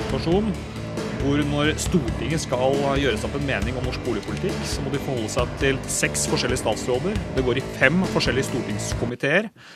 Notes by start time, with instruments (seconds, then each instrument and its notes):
0.09 picked electric bass D1, clean electric guitar D2, kick, ride
0.32 clean electric guitar E4, kick, ride
0.54 clean electric guitar A3, ride
0.76 picked electric bass A1, clean electric guitar D3, ride
0.97 clean electric guitar A2, snare, ride
1.20 picked electric bass D1, clean electric guitar A3, kick, ride
1.42 clean electric guitar E4, ride
1.63 picked electric bass D1, clean electric guitar A3, ride
1.85 picked electric bass D1, clean electric guitar D2, kick, ride
2.07 clean electric guitar E4, kick, ride
2.30 clean electric guitar A3, ride
2.52 picked electric bass A1, clean electric guitar D3, ride
2.73 clean electric guitar A2, snare, ride
2.95 picked electric bass D1, clean electric guitar A3, kick, ride
3.08 snare
3.18 clean electric guitar E4, ride
3.39 picked electric bass D1, clean electric guitar A3, ride
3.61 picked electric bass G1, clean electric guitar G2, kick, ride
3.83 clean electric guitar G4, kick, ride
4.05 clean electric guitar D4, ride
4.28 picked electric bass D2, clean electric guitar A#3, ride
4.49 clean electric guitar G3, snare, ride
4.72 picked electric bass G1, clean electric guitar D4, kick, ride
4.93 clean electric guitar G4, ride
5.16 picked electric bass G1, clean electric guitar D4, ride
5.38 picked electric bass G1, clean electric guitar G2, kick, ride
5.61 clean electric guitar G4, kick, ride
5.82 clean electric guitar D4, ride
6.03 picked electric bass D2, clean electric guitar A#3, ride
6.27 clean electric guitar G3, snare, ride
6.49 picked electric bass G1, clean electric guitar D4, kick, ride
6.72 clean electric guitar G4, ride
6.92 picked electric bass G1, clean electric guitar D4, ride
7.15 picked electric bass A1, clean electric guitar A2, kick, ride
7.37 clean electric guitar A4, kick, ride
7.60 clean electric guitar E4, ride
7.81 picked electric bass E1, clean electric guitar C#4, ride
8.04 clean electric guitar A3, snare, ride
8.26 picked electric bass A1, clean electric guitar E4, kick, ride
8.48 clean electric guitar A4, ride
8.69 picked electric bass A1, clean electric guitar E4, ride
8.92 picked electric bass A1, clean electric guitar A2, kick, ride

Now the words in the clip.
situasjon hvor når Stortinget skal gjøre seg opp en mening om norsk boligpolitikk, så må de forholde seg til seks forskjellige statsråder. Det går i fem forskjellige stortingskomiteer.